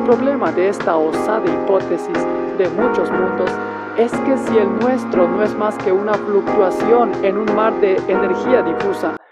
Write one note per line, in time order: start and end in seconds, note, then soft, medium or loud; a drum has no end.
0.00 1.13 A#2 medium
0.00 1.14 A#3 medium
0.00 1.11 C4 medium
0.00 1.14 C#4 medium
0.00 1.13 G#4 loud
0.00 cajon slap soft
0.12 cajon bass medium
0.46 cajon bass loud
0.66 cajon slap soft
0.80 cajon slap loud
1.12 1.44 F3 medium
1.12 1.44 C4 medium
1.12 1.44 D#4 medium
1.12 1.45 G4 medium
1.12 1.45 G#4 loud
1.12 cajon bass medium
1.46 2.08 F3 medium
1.46 2.09 C4 medium
1.46 2.09 D#4 medium
1.46 2.09 G4 medium
1.46 2.10 G#4 loud
1.46 cajon bass loud
1.80 cajon bass loud
2.13 2.80 F3 loud
2.13 2.80 C4 medium
2.13 2.81 D#4 medium
2.13 2.81 G4 medium
2.13 2.81 G#4 loud
2.13 cajon slap loud
2.47 cajon slap soft
2.65 cajon bass loud
2.79 3.09 G#2 medium
2.79 3.10 G#3 medium
2.79 3.11 B3 medium
2.79 3.11 F#4 medium
2.79 3.12 A#4 loud
2.79 cajon slap soft
3.11 4.05 G#2 loud
3.11 4.05 G#3 medium
3.11 4.06 B3 medium
3.11 4.06 F#4 medium
3.11 4.06 A#4 loud
3.15 cajon slap soft
3.32 cajon slap soft
3.47 cajon slap loud
3.80 cajon slap soft
4.12 4.44 A#2 loud
4.12 4.44 A#3 medium
4.12 4.44 C4 medium
4.12 4.45 C#4 medium
4.12 4.45 G#4 loud
4.12 cajon bass loud
4.46 5.08 A#2 loud
4.46 5.09 A#3 medium
4.46 5.09 C4 medium
4.46 5.09 C#4 medium
4.46 5.10 G#4 medium
4.46 cajon bass loud
4.81 cajon slap loud
5.13 6.47 A#2 loud
5.13 6.47 A#3 medium
5.13 6.45 C4 medium
5.13 6.48 C#4 medium
5.13 6.47 G#4 loud
5.13 cajon slap soft
5.34 cajon slap soft
5.45 cajon bass medium
5.80 cajon bass loud
5.99 cajon slap soft
6.14 cajon slap loud
6.46 6.77 F3 medium
6.46 6.78 C4 medium
6.46 6.78 D#4 medium
6.46 6.78 G4 medium
6.46 6.78 G#4 loud
6.46 cajon bass medium
6.80 7.42 F3 medium
6.80 7.42 C4 medium
6.80 7.43 D#4 medium
6.80 7.43 G4 medium
6.80 7.43 G#4 loud
6.80 cajon bass loud
7.13 cajon bass loud
7.47 8.13 F3 loud
7.47 8.14 C4 medium
7.47 8.14 D#4 medium
7.47 8.14 G4 medium
7.47 8.15 G#4 loud
7.47 cajon slap loud
7.98 cajon bass loud
8.12 8.43 G#2 medium
8.12 8.43 G#3 medium
8.12 8.44 B3 medium
8.12 8.45 F#4 medium
8.12 8.45 A#4 loud
8.12 cajon slap soft
8.31 cajon slap soft
8.44 9.17 G#2 medium
8.44 9.17 G#3 medium
8.44 9.17 B3 medium
8.44 9.17 F#4 medium
8.44 9.17 A#4 loud
8.44 cajon slap soft
8.65 cajon slap soft
8.80 cajon slap loud
9.13 cajon slap soft